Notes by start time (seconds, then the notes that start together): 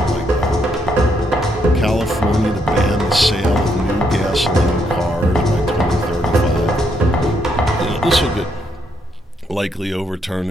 0.07 bombo rim, djembe bass, shekere
0.20 djembe slap, djembe tone
0.29 cowbell, djembe slap, djembe bass, shekere
0.42 bombo rim, bombo low, high conga, low conga, shekere
0.51 djembe slap, djembe tone, high conga, shekere
0.64 cowbell, djembe slap
0.74 djembe slap
0.75 djembe slap, shekere
0.86 bombo rim, djembe tone, high conga, shekere
0.97 bombo low, cowbell, djembe slap, low conga, djembe bass, shekere
1.19 bombo rim, high conga, djembe tone, shekere
1.32 bombo rim, cowbell, djembe slap, high conga
1.42 djembe slap, high conga, shekere
1.55 djembe tone
1.64 bombo low, cowbell, high conga, djembe tone, low conga, djembe bass
1.76 djembe slap, high conga, shekere
1.86 djembe tone, djembe bass, shekere
1.99 bombo rim, djembe slap, djembe tone
2.10 cowbell, djembe slap
2.22 bombo rim, bombo low, high conga, djembe tone, low conga
2.31 djembe slap, djembe tone, shekere
2.44 bombo rim, cowbell, djembe slap
2.54 high conga, shekere
2.67 bombo rim, high conga, djembe tone, shekere
2.77 bombo low, cowbell, djembe slap, low conga, djembe bass, shekere
2.90 djembe tone
2.99 bombo rim, djembe slap, high conga, djembe tone, shekere
3.11 bombo rim, cowbell, high conga
3.21 high conga, djembe tone, shekere
3.44 bombo low, cowbell, high conga, djembe tone, low conga
3.56 bombo rim, djembe slap, high conga, shekere
3.66 djembe bass, shekere
3.79 bombo rim, djembe tone
3.89 cowbell, djembe slap
4.01 bombo rim, bombo low, high conga, djembe tone
4.11 djembe slap, djembe tone, shekere
4.24 bombo rim, cowbell, djembe slap
4.33 djembe tone, high conga, shekere
4.45 bombo rim, high conga, shekere
4.55 bombo low, cowbell, djembe slap, djembe tone, low conga, djembe bass, shekere
4.68 djembe slap
4.78 bombo rim, high conga, djembe tone, shekere
4.90 bombo rim, cowbell, djembe slap, high conga
5.00 high conga, shekere
5.22 bombo low, cowbell, high conga, djembe tone, low conga
5.35 bombo rim, djembe slap, djembe tone, high conga, shekere
5.45 djembe bass, shekere
5.57 bombo rim, djembe tone
5.67 cowbell, djembe slap, djembe tone
5.79 bombo rim, bombo low, djembe slap, high conga, low conga
5.89 djembe slap, djembe tone, shekere
6.03 bombo rim, cowbell, djembe slap
6.11 high conga, djembe tone, shekere
6.24 bombo rim, high conga, djembe tone, shekere
6.33 bombo rim, bombo low, cowbell, djembe slap, djembe tone, low conga, djembe bass, shekere
6.46 bombo rim, djembe slap, shekere
6.56 djembe tone, shekere
6.68 bombo rim, cowbell, djembe slap, high conga, shekere
6.78 djembe slap, djembe tone, high conga, shekere
6.91 djembe slap, shekere
7.00 bombo low, cowbell, djembe tone, low conga
7.02 djembe tone
7.13 bombo rim, djembe slap, high conga
7.22 bombo rim, djembe tone, djembe bass, shekere
7.36 djembe tone
7.45 bombo rim, cowbell, djembe slap, shekere
7.57 bombo rim, bombo low, high conga, low conga
7.67 djembe slap, low conga, djembe bass, shekere
7.79 cowbell, low conga, djembe bass, shekere
7.90 bombo rim, djembe slap, high conga, shekere
8.02 bombo rim, djembe slap, high conga
8.11 bombo low, cowbell, djembe slap, low conga, djembe bass, shekere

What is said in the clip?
it like that? California to ban the sale of new gasoline cars by 2035. You know, this will get likely overturned